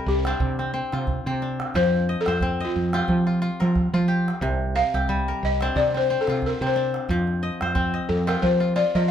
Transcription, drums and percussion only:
0.25 calabash click medium
0.40 calabash thump medium
0.59 calabash click soft
0.93 calabash click soft
1.07 calabash thump medium
1.07 calabash click soft
1.60 calabash click medium
1.74 calabash thump medium
1.74 calabash click soft
2.26 calabash click medium
2.41 calabash thump medium
2.41 calabash click soft
2.93 calabash click medium
3.08 calabash thump medium
3.27 calabash click soft
3.61 calabash click medium
3.76 calabash thump medium
3.76 calabash click soft
4.28 calabash click medium
4.42 calabash thump medium
4.42 calabash click soft
4.95 calabash click medium
5.08 calabash thump medium
5.08 calabash click soft
5.61 calabash click medium
5.75 calabash thump medium
5.94 calabash click soft
6.27 calabash click soft
6.42 calabash thump medium
6.42 calabash click soft
6.94 calabash click medium
7.09 calabash thump medium
7.09 calabash click soft
7.27 calabash click soft
7.61 calabash click medium
7.75 calabash thump medium
8.29 calabash click medium
8.43 calabash thump medium
8.63 calabash click soft
8.78 calabash click soft
8.95 calabash thump soft

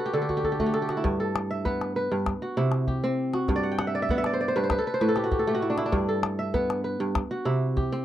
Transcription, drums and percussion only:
0.29 calabash thump soft
0.44 calabash thump soft
0.59 calabash thump soft
0.74 calabash click soft
0.89 calabash click medium
1.05 calabash thump medium
1.05 calabash click soft
1.36 calabash click medium
1.65 calabash thump medium
1.81 calabash click soft
2.26 calabash thump medium
2.26 calabash click medium
2.57 calabash click soft
2.72 calabash click soft
2.87 calabash thump medium
3.33 calabash click soft
3.48 calabash thump medium
3.48 calabash click soft
3.79 calabash click medium
4.09 calabash thump medium
4.24 calabash click soft
4.70 calabash thump medium
4.70 calabash click medium
5.00 calabash click soft
5.16 calabash click soft
5.31 calabash thump medium
5.78 calabash click medium
5.93 calabash thump medium
5.93 calabash click soft
6.23 calabash click medium
6.54 calabash thump medium
6.70 calabash click medium
7.15 calabash thump medium
7.15 calabash click medium
7.46 calabash click soft
7.77 calabash thump medium

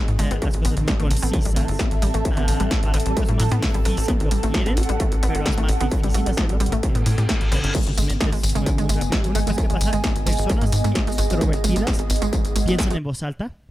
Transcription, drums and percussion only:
0.08 closed hi-hat soft
0.19 open hi-hat loud
0.31 closed hi-hat medium
0.42 kick loud
0.42 closed hi-hat medium
0.54 closed hi-hat medium
0.65 open hi-hat loud
0.77 closed hi-hat medium
0.88 kick loud
0.88 snare loud
0.88 closed hi-hat medium
1.00 closed hi-hat soft
1.11 open hi-hat loud
1.17 closed hi-hat medium
1.23 closed hi-hat medium
1.33 kick loud
1.33 closed hi-hat medium
1.45 closed hi-hat soft
1.56 open hi-hat loud
1.68 closed hi-hat soft
1.79 kick loud
1.79 snare loud
1.79 closed hi-hat medium
1.91 closed hi-hat soft
2.02 open hi-hat loud
2.14 closed hi-hat soft
2.25 kick loud
2.25 closed hi-hat medium
2.37 closed hi-hat soft
2.48 open hi-hat loud
2.60 closed hi-hat soft
2.71 kick loud
2.71 snare loud
2.71 closed hi-hat medium
2.83 closed hi-hat soft
2.94 open hi-hat loud
3.00 closed hi-hat medium
3.06 closed hi-hat medium
3.17 kick loud
3.17 closed hi-hat medium
3.29 closed hi-hat soft
3.40 open hi-hat loud
3.52 snare soft
3.52 closed hi-hat soft
3.62 kick loud
3.62 snare loud
3.62 closed hi-hat medium
3.74 closed hi-hat soft
3.85 open hi-hat loud
3.97 closed hi-hat soft
4.08 kick loud
4.08 closed hi-hat medium
4.20 closed hi-hat medium
4.31 open hi-hat loud
4.43 closed hi-hat medium
4.54 kick loud
4.54 snare loud
4.54 closed hi-hat medium
4.66 closed hi-hat medium
4.77 open hi-hat loud
4.83 closed hi-hat medium
4.89 closed hi-hat medium
5.00 kick loud
5.00 closed hi-hat medium
5.12 closed hi-hat soft
5.23 open hi-hat loud
5.35 closed hi-hat medium
5.46 kick loud
5.46 snare loud
5.46 closed hi-hat medium
5.58 closed hi-hat soft
5.69 open hi-hat loud
5.81 closed hi-hat medium
5.92 kick loud
5.92 closed hi-hat medium
6.03 closed hi-hat medium
6.14 open hi-hat loud
6.26 closed hi-hat medium
6.37 kick loud
6.37 snare loud
6.37 closed hi-hat medium
6.49 closed hi-hat medium
6.60 open hi-hat loud
6.66 closed hi-hat medium
6.72 closed hi-hat medium
6.83 kick loud
6.83 closed hi-hat medium
6.95 closed hi-hat medium
7.06 open hi-hat loud
7.18 snare soft
7.18 closed hi-hat medium
7.29 kick loud
7.29 snare loud
7.29 closed hi-hat medium
7.41 closed hi-hat medium
7.52 open hi-hat loud
7.64 closed hi-hat medium
7.75 kick loud
7.75 closed hi-hat medium
7.75 crash medium
7.75 tambourine soft
7.87 closed hi-hat medium
7.87 tambourine soft
7.98 open hi-hat loud
7.98 tambourine medium
8.10 closed hi-hat medium
8.10 tambourine soft
8.21 kick loud
8.21 snare loud
8.21 closed hi-hat medium
8.21 tambourine soft
8.32 closed hi-hat medium
8.32 tambourine soft
8.43 open hi-hat loud
8.43 tambourine medium
8.49 closed hi-hat medium
8.55 closed hi-hat medium
8.55 tambourine soft
8.66 kick loud
8.66 closed hi-hat medium
8.66 tambourine soft
8.78 closed hi-hat medium
8.78 tambourine soft
8.89 open hi-hat loud
8.89 tambourine medium
9.01 closed hi-hat medium
9.01 tambourine soft
9.12 kick loud
9.12 snare loud
9.12 closed hi-hat medium
9.12 tambourine soft
9.24 closed hi-hat medium
9.24 tambourine soft
9.35 open hi-hat loud
9.35 tambourine medium
9.47 closed hi-hat medium
9.47 tambourine soft
9.58 kick loud
9.58 closed hi-hat medium
9.58 tambourine soft
9.70 closed hi-hat medium
9.70 tambourine soft
9.81 open hi-hat loud
9.81 tambourine medium
9.93 closed hi-hat medium
9.93 tambourine soft
10.04 kick loud
10.04 snare loud
10.04 closed hi-hat medium
10.04 tambourine soft
10.16 closed hi-hat medium
10.16 tambourine soft
10.27 open hi-hat loud
10.27 tambourine medium
10.33 closed hi-hat medium
10.39 closed hi-hat medium
10.39 tambourine soft
10.49 kick loud
10.49 closed hi-hat medium
10.49 tambourine soft
10.61 closed hi-hat medium
10.61 tambourine soft
10.72 open hi-hat loud
10.72 tambourine medium
10.84 snare soft
10.84 closed hi-hat medium
10.84 tambourine soft
10.95 kick loud
10.95 snare loud
10.95 closed hi-hat medium
10.95 tambourine soft
11.07 closed hi-hat medium
11.07 tambourine soft
11.18 open hi-hat loud
11.18 tambourine medium
11.30 closed hi-hat medium
11.30 tambourine soft
11.41 kick loud
11.41 closed hi-hat medium
11.41 tambourine soft
11.53 closed hi-hat medium
11.53 tambourine soft
11.64 open hi-hat loud
11.64 tambourine medium
11.76 closed hi-hat medium
11.76 tambourine soft
11.87 kick loud
11.87 snare loud
11.87 closed hi-hat medium
11.87 tambourine soft
11.99 closed hi-hat medium
11.99 tambourine soft
12.10 open hi-hat loud
12.10 tambourine medium
12.16 closed hi-hat medium
12.22 closed hi-hat medium
12.22 tambourine soft
12.33 kick loud
12.33 closed hi-hat medium
12.33 tambourine soft
12.45 closed hi-hat medium
12.45 tambourine soft
12.56 open hi-hat loud
12.56 tambourine medium
12.68 closed hi-hat medium
12.68 tambourine soft
12.79 kick loud
12.79 snare loud
12.79 closed hi-hat medium
12.79 tambourine soft
12.90 closed hi-hat medium
12.90 tambourine soft

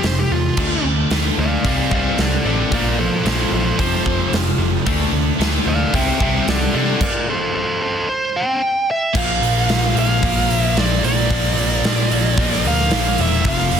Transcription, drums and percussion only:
0.03 snare loud
0.03 open hi-hat medium
0.57 kick loud
0.57 crash medium
1.10 snare loud
1.10 open hi-hat medium
1.64 kick medium
1.64 open hi-hat medium
1.91 kick medium
2.18 snare loud
2.18 open hi-hat medium
2.72 kick loud
2.72 open hi-hat medium
3.26 snare loud
3.26 open hi-hat medium
3.79 kick medium
3.79 open hi-hat medium
4.06 kick medium
4.33 snare loud
4.33 open hi-hat medium
4.87 kick loud
4.87 open hi-hat medium
5.41 snare loud
5.41 open hi-hat medium
5.94 kick medium
5.94 open hi-hat medium
6.20 kick medium
6.48 snare loud
6.48 open hi-hat medium
7.01 kick loud
7.01 crash loud
9.15 kick loud
9.15 crash loud
9.43 open hi-hat medium
9.69 snare loud
9.69 open hi-hat medium
9.97 open hi-hat medium
10.23 kick loud
10.23 open hi-hat medium
10.50 open hi-hat medium
10.77 snare loud
10.77 open hi-hat medium
11.04 open hi-hat medium
11.31 kick loud
11.31 open hi-hat medium
11.58 open hi-hat medium
11.84 snare loud
11.84 open hi-hat medium
12.11 open hi-hat medium
12.37 kick loud
12.37 open hi-hat medium
12.52 snare soft
12.64 open hi-hat medium
12.79 snare soft
12.91 snare loud
12.91 open hi-hat medium
13.18 open hi-hat medium
13.45 kick loud
13.45 open hi-hat medium
13.71 open hi-hat medium

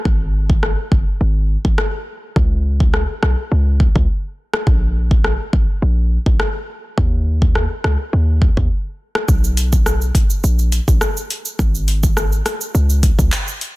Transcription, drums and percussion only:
0.05 kick loud
0.50 kick medium
0.63 cross-stick medium
0.92 kick medium
1.65 kick medium
1.78 cross-stick loud
2.36 kick loud
2.80 kick medium
2.94 cross-stick medium
3.23 cross-stick medium
3.80 kick medium
3.96 kick medium
4.54 cross-stick loud
4.67 kick loud
5.11 kick medium
5.24 cross-stick medium
5.53 kick medium
6.26 kick medium
6.40 cross-stick loud
6.98 kick loud
7.42 kick medium
7.55 cross-stick medium
7.84 cross-stick medium
8.42 kick medium
8.57 kick medium
9.15 cross-stick loud
9.28 kick loud
9.28 shaker medium
9.44 shaker medium
9.57 closed hi-hat medium
9.57 shaker medium
9.73 kick medium
9.73 shaker medium
9.86 cross-stick medium
9.86 shaker medium
10.01 shaker medium
10.15 kick medium
10.15 closed hi-hat medium
10.15 shaker medium
10.30 shaker medium
10.44 shaker medium
10.59 shaker medium
10.72 closed hi-hat medium
10.72 shaker medium
10.88 kick loud
10.88 shaker medium
11.01 cross-stick loud
11.01 shaker medium
11.17 shaker medium
11.30 closed hi-hat medium
11.30 shaker soft
11.45 shaker medium
11.59 kick loud
11.59 shaker medium
11.75 shaker medium
11.88 closed hi-hat medium
11.88 shaker medium
12.03 kick medium
12.03 shaker medium
12.17 cross-stick medium
12.17 shaker medium
12.32 shaker medium
12.46 cross-stick loud
12.46 closed hi-hat medium
12.46 shaker medium
12.61 shaker medium
12.75 shaker medium
12.90 shaker medium
13.03 kick medium
13.03 closed hi-hat medium
13.03 shaker medium
13.19 kick medium
13.19 shaker medium
13.32 clap loud
13.32 shaker medium
13.48 shaker medium
13.61 closed hi-hat medium
13.61 shaker soft

